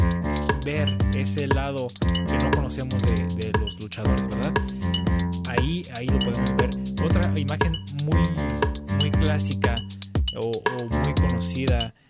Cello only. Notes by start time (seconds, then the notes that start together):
0.00 F2
0.24 D2
0.75 G2
1.00 G2
2.02 F2
2.27 D2
2.91 G2
3.04 F2
4.05 C2
4.31 C2
4.81 F2
5.07 F2
6.08 C2
6.34 C2
6.98 F2
7.10 G2
8.12 F2
8.38 D2
8.88 G2
9.14 G2
10.91 D2
11.17 F2